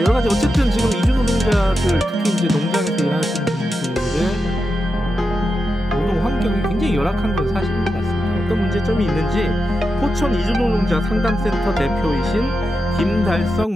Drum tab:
CC |----------------|----------------|x---------------|----------------|
HH |x-oxx-oxx-oxx-ox|x-oxx-oxx-oxx-ox|----------------|----------------|
SD |----o-------o---|----o-------o---|----------------|----------------|
BD |o---o---o---o---|----------------|----------------|----------------|

CC |----------------|----------------|----------------|
HH |----------------|----------------|----------------|
SD |----------------|----------------|----------------|
BD |----------------|----------------|----------------|